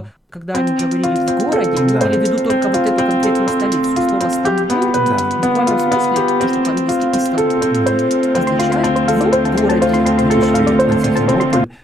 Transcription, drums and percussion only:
0.55 closed hi-hat soft
0.67 closed hi-hat soft
0.79 closed hi-hat medium
0.91 closed hi-hat soft
1.04 closed hi-hat soft
1.16 closed hi-hat soft
1.28 closed hi-hat medium
1.40 closed hi-hat soft
1.52 closed hi-hat soft
1.64 closed hi-hat soft
1.77 closed hi-hat medium
1.89 closed hi-hat soft
2.01 closed hi-hat soft
2.13 closed hi-hat soft
2.25 closed hi-hat medium
2.38 closed hi-hat soft
2.50 closed hi-hat soft
2.62 closed hi-hat soft
2.74 closed hi-hat medium
2.87 closed hi-hat soft
2.98 closed hi-hat soft
3.11 closed hi-hat soft
3.23 closed hi-hat medium
3.35 closed hi-hat soft
3.48 closed hi-hat soft
3.60 closed hi-hat soft
3.72 closed hi-hat medium
3.84 closed hi-hat soft
3.96 closed hi-hat soft
4.09 closed hi-hat soft
4.21 closed hi-hat medium
4.33 closed hi-hat soft
4.45 closed hi-hat soft
4.58 closed hi-hat soft
4.70 closed hi-hat medium
4.82 closed hi-hat soft
4.94 closed hi-hat soft
5.06 closed hi-hat soft
5.18 closed hi-hat medium
5.31 closed hi-hat soft
5.43 closed hi-hat soft
5.55 closed hi-hat soft
5.67 closed hi-hat medium
5.80 closed hi-hat soft
5.92 closed hi-hat soft
6.04 closed hi-hat soft
6.16 closed hi-hat medium
6.28 closed hi-hat soft
6.41 closed hi-hat soft
6.53 closed hi-hat soft
6.65 closed hi-hat medium
6.77 closed hi-hat soft
6.89 closed hi-hat soft
7.01 closed hi-hat soft
7.13 closed hi-hat medium
7.26 closed hi-hat soft
7.38 closed hi-hat soft
7.50 closed hi-hat soft
7.62 closed hi-hat medium
7.75 closed hi-hat soft
7.87 closed hi-hat soft
7.99 closed hi-hat soft
8.11 closed hi-hat medium
8.23 closed hi-hat soft
8.35 closed hi-hat soft
8.47 closed hi-hat soft
8.60 closed hi-hat medium
8.72 closed hi-hat soft
8.84 closed hi-hat soft
8.96 closed hi-hat soft
9.08 closed hi-hat medium
9.21 closed hi-hat soft
9.33 closed hi-hat soft
9.45 closed hi-hat soft
9.58 closed hi-hat medium
9.70 closed hi-hat soft
9.82 closed hi-hat soft
9.94 closed hi-hat soft
10.06 closed hi-hat medium
10.19 closed hi-hat soft
10.31 closed hi-hat soft
10.43 closed hi-hat soft
10.55 closed hi-hat medium
10.67 closed hi-hat soft
10.80 closed hi-hat soft
10.92 closed hi-hat soft
11.04 closed hi-hat medium
11.17 closed hi-hat soft
11.29 closed hi-hat soft
11.41 closed hi-hat soft
11.53 closed hi-hat medium

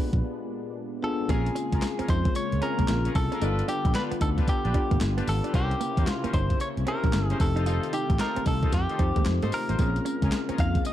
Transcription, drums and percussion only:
0.13 kick medium
0.13 closed hi-hat soft
1.29 kick loud
1.29 closed hi-hat medium
1.29 tambourine medium
1.46 closed hi-hat soft
1.56 closed hi-hat medium
1.56 tambourine medium
1.73 kick loud
1.73 closed hi-hat medium
1.82 snare loud
1.82 clap medium
1.82 closed hi-hat medium
1.82 tambourine medium
1.99 closed hi-hat medium
2.08 kick loud
2.08 closed hi-hat medium
2.08 tambourine medium
2.25 kick loud
2.25 closed hi-hat soft
2.35 closed hi-hat medium
2.35 tambourine medium
2.52 closed hi-hat soft
2.62 closed hi-hat medium
2.79 kick medium
2.79 closed hi-hat medium
2.88 snare loud
2.88 clap medium
2.88 closed hi-hat medium
2.88 tambourine medium
3.05 closed hi-hat medium
3.15 kick loud
3.15 open hi-hat medium
3.15 tambourine medium
3.32 closed hi-hat medium
3.42 closed hi-hat medium
3.42 tambourine medium
3.59 closed hi-hat soft
3.68 closed hi-hat medium
3.68 tambourine medium
3.85 kick loud
3.85 closed hi-hat medium
3.94 snare loud
3.94 clap loud
3.94 closed hi-hat medium
3.94 tambourine medium
4.12 closed hi-hat medium
4.21 kick loud
4.21 closed hi-hat medium
4.21 tambourine medium
4.38 kick medium
4.38 closed hi-hat soft
4.48 kick loud
4.48 closed hi-hat medium
4.48 tambourine medium
4.65 closed hi-hat soft
4.74 kick loud
4.74 closed hi-hat medium
4.91 kick medium
4.91 closed hi-hat soft
5.01 snare loud
5.01 clap medium
5.01 closed hi-hat medium
5.01 tambourine medium
5.18 closed hi-hat medium
5.27 open hi-hat medium
5.27 tambourine medium
5.44 closed hi-hat medium
5.54 kick loud
5.54 closed hi-hat medium
5.54 tambourine medium
5.71 closed hi-hat soft
5.81 closed hi-hat medium
5.81 tambourine medium
5.97 kick loud
5.97 closed hi-hat medium
6.07 snare loud
6.07 clap loud
6.07 closed hi-hat medium
6.07 tambourine medium
6.24 closed hi-hat medium
6.33 kick medium
6.33 closed hi-hat medium
6.33 tambourine medium
6.50 kick loud
6.50 closed hi-hat soft
6.60 closed hi-hat medium
6.60 tambourine medium
6.77 closed hi-hat soft
6.87 closed hi-hat medium
7.04 kick loud
7.04 closed hi-hat soft
7.13 snare loud
7.13 clap medium
7.13 closed hi-hat medium
7.13 tambourine medium
7.30 closed hi-hat medium
7.40 kick medium
7.40 open hi-hat medium
7.40 tambourine medium
7.57 closed hi-hat soft
7.66 closed hi-hat medium
7.66 tambourine medium
7.83 closed hi-hat medium
7.93 closed hi-hat medium
7.93 tambourine medium
8.10 kick loud
8.10 closed hi-hat medium
8.19 snare loud
8.19 clap medium
8.19 closed hi-hat medium
8.19 tambourine medium
8.36 closed hi-hat medium
8.46 kick medium
8.46 open hi-hat medium
8.46 tambourine medium
8.63 kick medium
8.63 closed hi-hat soft
8.72 kick loud
8.72 snare medium
8.72 closed hi-hat medium
8.72 tambourine medium
8.89 closed hi-hat soft
8.99 kick loud
8.99 closed hi-hat medium
9.16 kick medium
9.16 closed hi-hat medium
9.25 snare loud
9.25 clap medium
9.25 closed hi-hat medium
9.25 tambourine loud
9.42 closed hi-hat medium
9.52 open hi-hat medium
9.52 tambourine medium
9.69 closed hi-hat medium
9.79 kick loud
9.79 closed hi-hat medium
9.79 tambourine medium
9.96 closed hi-hat soft
10.06 closed hi-hat medium
10.06 tambourine medium
10.22 kick loud
10.22 closed hi-hat medium
10.32 snare loud
10.32 clap loud
10.32 closed hi-hat medium
10.32 tambourine medium
10.49 closed hi-hat medium
10.58 kick loud
10.58 closed hi-hat medium
10.58 tambourine medium
10.75 kick medium
10.75 closed hi-hat soft
10.85 closed hi-hat medium
10.85 tambourine medium

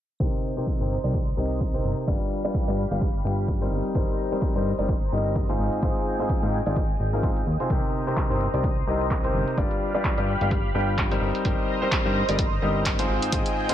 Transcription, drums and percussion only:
0.20 kick loud
0.20 closed hi-hat medium
0.67 kick medium
0.67 closed hi-hat medium
1.04 closed hi-hat soft
1.14 kick loud
1.14 closed hi-hat medium
1.61 kick medium
1.61 closed hi-hat medium
1.74 closed hi-hat soft
1.98 closed hi-hat soft
2.07 kick loud
2.07 closed hi-hat medium
2.21 closed hi-hat soft
2.54 kick loud
2.54 closed hi-hat medium
2.68 closed hi-hat soft
2.91 closed hi-hat soft
3.01 kick loud
3.01 closed hi-hat medium
3.48 kick medium
3.48 closed hi-hat medium
3.62 closed hi-hat soft
3.85 closed hi-hat soft
3.95 kick loud
3.95 closed hi-hat medium
4.42 kick loud
4.42 closed hi-hat medium
4.79 closed hi-hat soft
4.89 kick loud
4.89 closed hi-hat medium
5.36 kick medium
5.36 closed hi-hat medium
5.49 closed hi-hat soft
5.73 closed hi-hat soft
5.82 kick loud
5.82 closed hi-hat medium
5.96 closed hi-hat soft
6.29 kick loud
6.29 closed hi-hat medium
6.43 closed hi-hat soft
6.66 closed hi-hat soft
6.76 kick loud
6.76 closed hi-hat medium
7.23 kick medium
7.23 closed hi-hat medium
7.37 closed hi-hat soft
7.60 closed hi-hat soft
7.70 kick loud
7.70 closed hi-hat medium
8.17 kick loud
8.17 clap loud
8.17 closed hi-hat medium
8.54 closed hi-hat soft
8.64 kick loud
8.64 closed hi-hat medium
9.11 kick medium
9.11 clap loud
9.11 closed hi-hat medium
9.24 closed hi-hat soft
9.48 closed hi-hat soft
9.58 kick loud
9.58 closed hi-hat medium
9.71 closed hi-hat soft
10.04 kick medium
10.04 clap loud
10.04 closed hi-hat medium
10.18 closed hi-hat soft
10.41 closed hi-hat soft
10.51 kick loud
10.51 closed hi-hat medium
10.98 kick medium
10.98 clap loud
10.98 closed hi-hat medium
11.12 closed hi-hat soft
11.35 closed hi-hat soft
11.45 kick loud
11.45 closed hi-hat medium
11.92 kick loud
11.92 clap loud
11.92 closed hi-hat medium
12.29 closed hi-hat soft
12.39 kick loud
12.39 closed hi-hat medium
12.86 kick medium
12.86 clap loud
12.86 closed hi-hat medium
12.99 closed hi-hat soft
13.22 closed hi-hat soft
13.32 kick loud
13.32 closed hi-hat medium
13.46 closed hi-hat soft
13.69 closed hi-hat soft

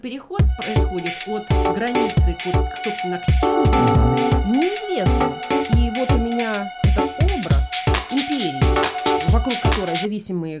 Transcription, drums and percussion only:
0.39 kick loud
0.62 open hi-hat medium
0.76 kick medium
0.76 closed hi-hat medium
0.98 closed hi-hat soft
1.06 open hi-hat loud
1.21 closed hi-hat medium
1.51 kick medium
1.51 open hi-hat loud
1.65 closed hi-hat medium
1.87 closed hi-hat soft
1.95 open hi-hat loud
2.10 closed hi-hat medium
2.17 kick loud
2.40 open hi-hat medium
2.54 kick medium
2.54 closed hi-hat medium
2.76 closed hi-hat soft
2.84 open hi-hat loud
2.98 closed hi-hat medium
3.28 kick medium
3.28 open hi-hat loud
3.43 closed hi-hat medium
3.65 kick medium
3.65 closed hi-hat soft
3.73 open hi-hat medium
3.87 closed hi-hat medium
3.95 kick loud
4.17 open hi-hat loud
4.32 kick medium
4.32 closed hi-hat medium
4.54 closed hi-hat soft
4.62 open hi-hat loud
4.76 closed hi-hat medium
5.06 kick loud
5.06 open hi-hat loud
5.21 closed hi-hat medium
5.43 closed hi-hat soft
5.50 open hi-hat medium
5.65 closed hi-hat medium
5.73 kick loud
5.95 open hi-hat medium
6.09 kick medium
6.09 closed hi-hat medium
6.32 closed hi-hat soft
6.39 open hi-hat medium
6.54 closed hi-hat medium
6.84 kick loud
6.84 open hi-hat medium
6.98 open hi-hat medium
7.21 kick medium
7.21 closed hi-hat soft
7.28 open hi-hat medium
7.43 closed hi-hat medium
7.51 kick loud
7.51 shekere medium
7.73 open hi-hat medium
7.73 shekere medium
7.87 kick medium
7.87 closed hi-hat medium
7.87 shekere soft
7.95 clap loud
7.95 shekere medium
8.09 closed hi-hat soft
8.09 shekere soft
8.17 open hi-hat loud
8.17 shekere medium
8.32 closed hi-hat medium
8.32 shekere soft
8.40 shekere medium
8.62 kick medium
8.62 open hi-hat loud
8.62 shekere medium
8.76 closed hi-hat medium
8.76 shekere soft
8.84 clap loud
8.84 shekere soft
8.98 closed hi-hat soft
9.06 open hi-hat loud
9.06 shekere medium
9.20 closed hi-hat medium
9.20 shekere soft
9.28 kick loud
9.28 shekere soft
9.50 open hi-hat loud
9.50 shekere medium
9.65 kick medium
9.65 closed hi-hat medium
9.65 shekere soft
9.73 clap loud
9.73 shekere soft
9.87 closed hi-hat soft
9.87 shekere soft
9.95 open hi-hat medium
9.95 shekere medium

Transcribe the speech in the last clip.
переход происходит от границы, вот, собственно, к телу Турции, ага. неизвестно. И вот у меня этот образ империи, вокруг которой зависимые